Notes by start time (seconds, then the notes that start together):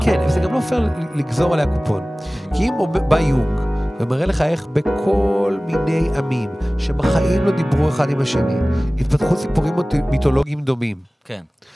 Already playing: D#5
0.07 D#2 D#3 D#4 F#4 G4 B4 C#5
0.78 D#2
1.37 C#2 D#3 D#4 F#4 G4 B4 D#5
1.64 C#2
2.25 B1
2.51 B1 A4 F#5
2.68 C#5 A5
2.95 A1 B4 G5
3.10 G#1 G#3 D#4 F#4 A#4 B4
4.26 A#1
4.85 B1 G#3 D#4 F#4 A#4 B4
5.13 B1
5.72 G#1 G#3 D#4 F#4 A#4 B4
6.00 G#1
6.60 A#1
7.03 B1 B2 F#3 G#3 D#4 A#4 C#5
7.74 D#2
8.33 D#2 B2 F#3 G#3 D#4 A#4 C#5
8.61 D#2
8.77 G#1
9.20 F#1 G#3 D#4 F#4 A#4 C5
9.49 F#1
9.64 C5 G#5
9.91 E1 A#4 F#5
10.07 C2 F#4 D#5
10.34 D#4 C5